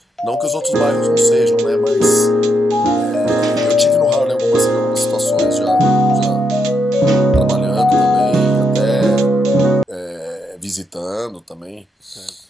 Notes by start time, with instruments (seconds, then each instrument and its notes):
0.18 vibraphone F5
0.34 vibraphone D5
0.61 vibraphone C5
0.73 grand piano A#2 A#3 C4 D#4 G#4, open hi-hat
1.03 vibraphone A#4
1.17 vibraphone A#4, closed hi-hat
1.59 vibraphone G#4, closed hi-hat
1.86 vibraphone G4, open hi-hat
2.00 grand piano A#2 A#3 C4 D#4 G#4, vibraphone G#4, open hi-hat
2.43 closed hi-hat
2.70 vibraphone G#5, open hi-hat
2.83 grand piano C4 D4 F4 A#4, vibraphone F5, open hi-hat
3.14 vibraphone D#5
3.24 grand piano A#2 A#3 C4 D#4, open hi-hat
3.29 grand piano G#4
3.42 snare
3.56 vibraphone D5, snare
3.70 vibraphone D5, closed hi-hat
4.12 vibraphone C5, closed hi-hat
4.39 vibraphone A#4, open hi-hat
4.53 grand piano A#2 A#3 C4 D#4 G#4, vibraphone C5, open hi-hat
4.97 open hi-hat
5.26 vibraphone D5
5.38 grand piano C4 D4 F4 A#4, vibraphone D#5, closed hi-hat
5.67 vibraphone F#5
5.79 grand piano C#3 G#3 B3, open hi-hat
5.83 grand piano D#4 F#4
6.10 vibraphone F5
6.22 closed hi-hat
6.50 vibraphone D#5, open hi-hat
6.64 vibraphone B4, closed hi-hat
6.92 vibraphone C#5, open hi-hat
7.02 grand piano C#3 G#3
7.07 grand piano B3 D#4, snare, open hi-hat
7.13 grand piano F#4
7.34 vibraphone D#5, kick
7.49 closed hi-hat
7.77 vibraphone F#5
7.90 grand piano B3 C#4 F4 G#4, open hi-hat
8.19 vibraphone D#5
8.33 grand piano C#3 G#3 B3 D#4 F#4, open hi-hat
8.75 vibraphone C#5, closed hi-hat
9.01 grand piano G#3 C#4 F4, open hi-hat
9.17 vibraphone B4, closed hi-hat
9.45 vibraphone C#5, open hi-hat
9.54 grand piano C#3 G#3
9.59 grand piano B3 D#4, open hi-hat
9.65 grand piano F#4